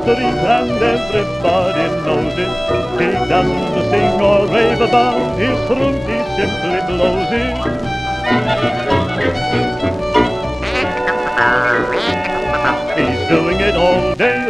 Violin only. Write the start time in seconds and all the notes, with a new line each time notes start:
0.06 F#5
0.50 E5
0.70 D5
0.95 E5
1.19 D5
1.43 E5
1.63 E5
1.88 D5
2.06 C#5
2.16 F#5
2.24 E5
3.13 F#5
3.57 E5
3.74 D5
4.02 E5
4.21 D5
4.48 E5
4.70 F#5
5.12 E5
5.31 D5
5.80 C#5
6.06 D5
6.20 A5
6.26 G5
6.71 F#5
6.89 E5
7.17 F#5
7.38 E5
7.84 G5
8.26 F#5
8.42 E5
8.69 F#5
8.89 E5
9.34 F#5
9.79 E5
9.99 D5
10.24 E5
10.43 D5
10.71 C#5
10.91 B4
12.46 D5
12.88 E5
13.07 F#5
13.34 D5
13.52 E5
13.78 F#5
13.99 D5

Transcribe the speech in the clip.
street, and everybody knows it. He doesn't sing or rave about his fruit, he simply blows it. He's doing it all day